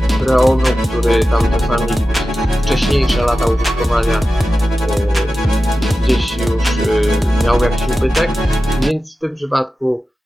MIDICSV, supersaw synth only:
0, 0, Header, 1, 2, 480
1, 0, Start_track
1, 0, Key_signature, 3, "major"
1, 0, Tempo, 375000
1, 1800, Time_signature, 4, 2, 24, 8
1, 11419, End_track
2, 0, Start_track
2, 0, Title_t, "Supersaw synth"
2, 0, Program_c, 0, 81
2, 0, Note_on_c, 0, 57, 101
2, 0, Note_on_c, 0, 64, 94
2, 0, Note_on_c, 0, 71, 96
2, 0, Note_on_c, 0, 73, 93
2, 0, Note_on_c, 0, 83, 111
2, 1056, Note_off_c, 0, 57, 0
2, 1056, Note_off_c, 0, 64, 0
2, 1056, Note_off_c, 0, 71, 0
2, 1056, Note_off_c, 0, 73, 0
2, 1056, Note_off_c, 0, 83, 0
2, 1082, Note_on_c, 0, 57, 101
2, 1082, Note_on_c, 0, 64, 95
2, 1082, Note_on_c, 0, 71, 90
2, 1082, Note_on_c, 0, 80, 112
2, 1083, Note_on_c, 0, 73, 92
2, 1775, Note_off_c, 0, 57, 0
2, 1775, Note_off_c, 0, 64, 0
2, 1776, Note_off_c, 0, 71, 0
2, 1776, Note_off_c, 0, 73, 0
2, 1776, Note_off_c, 0, 80, 0
2, 1799, Note_on_c, 0, 64, 73
2, 1800, Note_on_c, 0, 57, 71
2, 1800, Note_on_c, 0, 66, 74
2, 1801, Note_on_c, 0, 50, 74
2, 1801, Note_on_c, 0, 73, 76
2, 1801, Note_on_c, 0, 80, 86
2, 3101, Note_off_c, 0, 64, 0
2, 3102, Note_off_c, 0, 50, 0
2, 3102, Note_off_c, 0, 57, 0
2, 3102, Note_off_c, 0, 66, 0
2, 3102, Note_off_c, 0, 73, 0
2, 3102, Note_off_c, 0, 80, 0
2, 3132, Note_on_c, 0, 64, 73
2, 3132, Note_on_c, 0, 66, 75
2, 3133, Note_on_c, 0, 50, 77
2, 3133, Note_on_c, 0, 57, 70
2, 3133, Note_on_c, 0, 73, 72
2, 3133, Note_on_c, 0, 80, 88
2, 3694, Note_off_c, 0, 50, 0
2, 3694, Note_off_c, 0, 57, 0
2, 3694, Note_off_c, 0, 64, 0
2, 3694, Note_off_c, 0, 66, 0
2, 3694, Note_off_c, 0, 73, 0
2, 3694, Note_off_c, 0, 80, 0
2, 3718, Note_on_c, 0, 52, 102
2, 3718, Note_on_c, 0, 64, 94
2, 3718, Note_on_c, 0, 66, 97
2, 3718, Note_on_c, 0, 74, 96
2, 3718, Note_on_c, 0, 85, 115
2, 4893, Note_off_c, 0, 52, 0
2, 4893, Note_off_c, 0, 64, 0
2, 4893, Note_off_c, 0, 66, 0
2, 4893, Note_off_c, 0, 85, 0
2, 4894, Note_off_c, 0, 74, 0
2, 4919, Note_on_c, 0, 74, 96
2, 4920, Note_on_c, 0, 64, 90
2, 4920, Note_on_c, 0, 66, 95
2, 4920, Note_on_c, 0, 80, 112
2, 4921, Note_on_c, 0, 52, 97
2, 5614, Note_off_c, 0, 64, 0
2, 5614, Note_off_c, 0, 66, 0
2, 5614, Note_off_c, 0, 74, 0
2, 5614, Note_off_c, 0, 80, 0
2, 5615, Note_off_c, 0, 52, 0
2, 5640, Note_on_c, 0, 73, 67
2, 5641, Note_on_c, 0, 57, 74
2, 5641, Note_on_c, 0, 64, 72
2, 5641, Note_on_c, 0, 80, 84
2, 5642, Note_on_c, 0, 71, 71
2, 6942, Note_off_c, 0, 57, 0
2, 6942, Note_off_c, 0, 64, 0
2, 6942, Note_off_c, 0, 71, 0
2, 6942, Note_off_c, 0, 73, 0
2, 6942, Note_off_c, 0, 80, 0
2, 6975, Note_on_c, 0, 73, 73
2, 6975, Note_on_c, 0, 80, 91
2, 6976, Note_on_c, 0, 57, 76
2, 6976, Note_on_c, 0, 64, 72
2, 6976, Note_on_c, 0, 71, 73
2, 7535, Note_off_c, 0, 57, 0
2, 7535, Note_off_c, 0, 64, 0
2, 7535, Note_off_c, 0, 71, 0
2, 7535, Note_off_c, 0, 73, 0
2, 7535, Note_off_c, 0, 80, 0
2, 7562, Note_on_c, 0, 64, 93
2, 7562, Note_on_c, 0, 71, 91
2, 7562, Note_on_c, 0, 73, 92
2, 7562, Note_on_c, 0, 83, 117
2, 7563, Note_on_c, 0, 57, 102
2, 8735, Note_off_c, 0, 71, 0
2, 8735, Note_off_c, 0, 73, 0
2, 8735, Note_off_c, 0, 83, 0
2, 8736, Note_off_c, 0, 57, 0
2, 8736, Note_off_c, 0, 64, 0
2, 8763, Note_on_c, 0, 64, 90
2, 8764, Note_on_c, 0, 57, 100
2, 8764, Note_on_c, 0, 71, 94
2, 8764, Note_on_c, 0, 73, 95
2, 8765, Note_on_c, 0, 80, 111
2, 9456, Note_off_c, 0, 57, 0
2, 9456, Note_off_c, 0, 64, 0
2, 9456, Note_off_c, 0, 71, 0
2, 9457, Note_off_c, 0, 73, 0
2, 9457, Note_off_c, 0, 80, 0
2, 9485, Note_on_c, 0, 50, 80
2, 9485, Note_on_c, 0, 57, 74
2, 9485, Note_on_c, 0, 64, 71
2, 9485, Note_on_c, 0, 66, 69
2, 9486, Note_on_c, 0, 73, 72
2, 9486, Note_on_c, 0, 80, 89
2, 10784, Note_off_c, 0, 50, 0
2, 10784, Note_off_c, 0, 57, 0
2, 10784, Note_off_c, 0, 64, 0
2, 10784, Note_off_c, 0, 66, 0
2, 10784, Note_off_c, 0, 73, 0
2, 10784, Note_off_c, 0, 80, 0
2, 10816, Note_on_c, 0, 64, 72
2, 10816, Note_on_c, 0, 73, 75
2, 10817, Note_on_c, 0, 66, 73
2, 10818, Note_on_c, 0, 50, 80
2, 10818, Note_on_c, 0, 57, 72
2, 10818, Note_on_c, 0, 80, 88
2, 11375, Note_off_c, 0, 64, 0
2, 11375, Note_off_c, 0, 73, 0
2, 11376, Note_off_c, 0, 50, 0
2, 11376, Note_off_c, 0, 57, 0
2, 11376, Note_off_c, 0, 66, 0
2, 11377, Note_off_c, 0, 80, 0
2, 11419, End_track
0, 0, End_of_file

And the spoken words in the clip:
freonu, który tam czasami poprzez wcześniejsze lata użytkowania y, gdzieś już miał jakiś ubytek, więc w tym przypadku